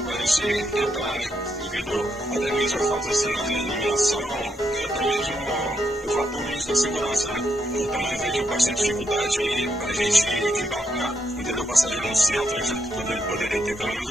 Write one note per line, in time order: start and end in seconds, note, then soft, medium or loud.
0.00 0.12 F4 medium
0.12 0.31 A#2 medium
0.12 0.26 D4 medium
0.28 0.42 D#4 medium
0.42 0.60 G#2 medium
0.42 0.56 F4 medium
0.58 0.72 F#4 medium
0.73 0.91 F2 medium
0.73 0.86 G#4 medium
0.86 1.01 F#4 medium
1.01 1.20 A#2 medium
1.01 1.19 F4 medium
1.31 1.88 F#2 medium
1.31 1.45 D#4 medium
1.46 1.60 F#4 medium
1.61 1.79 F4 medium
1.90 2.04 G#2 medium
1.90 2.48 D#4 medium
2.05 2.19 A#2 medium
2.20 2.34 B2 medium
2.34 2.49 C#3 medium
2.49 2.68 B2 medium
2.49 3.07 B3 medium
2.49 2.64 G#4 medium
2.63 2.78 A#4 medium
2.79 2.98 D#3 medium
2.79 2.94 G#4 medium
2.94 3.08 B4 medium
3.09 3.28 C#3 medium
3.09 3.27 D#4 medium
3.09 3.23 C#5 loud
3.24 3.38 D#5 medium
3.39 3.57 B2 medium
3.39 3.57 E4 medium
3.39 3.53 C#5 medium
3.54 3.68 B4 medium
3.69 3.87 A#2 medium
3.69 3.97 F#4 medium
3.69 3.83 A#4 medium
3.83 3.98 G#4 medium
3.98 4.17 C#3 medium
3.98 4.17 F#4 medium
4.29 4.48 A#2 medium
4.29 4.48 C#4 medium
4.29 4.47 C#5 medium
4.59 4.77 C#3 medium
4.59 4.77 E4 medium
4.59 4.73 B4 medium
4.75 4.88 A#4 medium
4.89 5.08 D#3 medium
4.89 5.07 D#4 medium
4.89 5.03 G4 medium
5.03 5.18 G#4 medium
5.18 5.37 E3 medium
5.18 5.37 C#4 medium
5.18 5.32 A#4 medium
5.33 5.47 B4 medium
5.48 5.67 D#3 medium
5.48 5.66 A#3 medium
5.48 5.62 C#5 medium
5.62 5.77 B4 medium
5.77 5.96 C#3 medium
5.77 5.96 D#4 medium
5.77 5.96 A#4 medium
6.08 6.26 B2 medium
6.08 6.66 B3 medium
6.08 6.23 G#4 medium
6.23 6.38 B4 medium
6.38 6.57 A#2 medium
6.38 6.57 A#4 medium
6.68 6.87 B2 medium
6.68 6.83 C#4 medium
6.68 7.27 G#4 medium
6.84 6.98 D#4 medium
6.98 7.17 C#3 medium
6.98 7.13 E4 medium
7.13 7.28 F#4 medium
7.29 7.43 B2 medium
7.29 8.45 D#4 medium
7.44 7.58 C#3 medium
7.59 7.73 B2 medium
7.74 7.89 C#3 medium
7.88 8.03 D#3 medium
8.04 8.18 E3 medium
8.19 8.33 D#3 medium
8.33 8.48 C#3 medium
8.48 8.63 B2 medium
8.48 8.67 E4 medium
8.63 8.78 A#2 medium
8.78 8.97 G#2 medium
8.78 8.97 F#4 medium
9.07 9.26 D#3 medium
9.07 9.65 G#4 medium
9.38 9.52 C#3 medium
9.51 9.66 B2 medium
9.67 9.85 F#2 medium
9.67 9.81 C#4 medium
9.82 9.97 D#4 medium
9.97 10.15 G#2 medium
9.97 10.11 C#4 medium
10.12 10.26 E4 medium
10.27 10.84 A#2 medium
10.27 10.41 F#4 medium
10.41 10.56 G#4 medium
10.57 10.71 F#4 medium
10.72 10.86 E4 medium
10.87 12.00 B2 medium
10.87 11.00 D#4 medium
11.01 11.15 C#4 medium
11.16 11.34 B3 medium
11.45 11.63 F#4 medium
11.75 11.88 E4 medium
11.89 12.03 D#4 medium
12.03 12.21 A2 medium
12.03 13.78 C#4 medium
12.03 12.17 C#5 medium
12.18 12.32 D#5 medium
12.33 12.51 C#3 medium
12.33 12.47 C#5 medium
12.46 12.61 E5 medium
12.61 12.80 B2 medium
12.61 12.76 F#5 medium
12.76 12.90 G#5 medium
12.91 13.09 A2 medium
12.91 13.06 F#5 medium
13.06 13.21 E5 medium
13.21 13.40 F#2 medium
13.21 13.36 D#5 medium
13.36 13.51 C#5 medium
13.51 13.70 G#2 medium
13.51 13.70 B4 medium
13.81 13.94 A2 soft
13.81 13.94 D#4 medium
13.81 13.94 F#5 medium